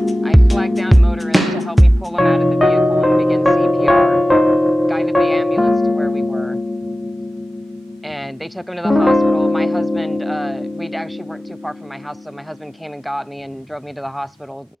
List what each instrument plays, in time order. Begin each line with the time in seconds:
Already playing: reed electric piano G#3 A#3 C#4 F4 F#4 G#4
0.07 shaker
0.34 kick
0.50 reed electric piano G#3 A#3 F4, closed hi-hat, shaker
0.76 shaker
0.91 kick, shaker
1.20 shaker
1.34 snare, closed hi-hat, shaker
1.60 shaker
1.77 kick, shaker
2.04 shaker
2.18 reed electric piano C3 F3 D#4 F4 C#5
2.61 reed electric piano F#4 D#5
3.03 reed electric piano D#4 C5
3.46 reed electric piano F4 C#5
3.88 reed electric piano F4 C#5
4.30 reed electric piano D#4 C5
5.15 reed electric piano F4 C#5
5.57 reed electric piano G#3 A#3 F4
8.85 reed electric piano G#3
8.90 reed electric piano C#4
8.96 reed electric piano D#4
9.01 reed electric piano F4
9.07 reed electric piano C5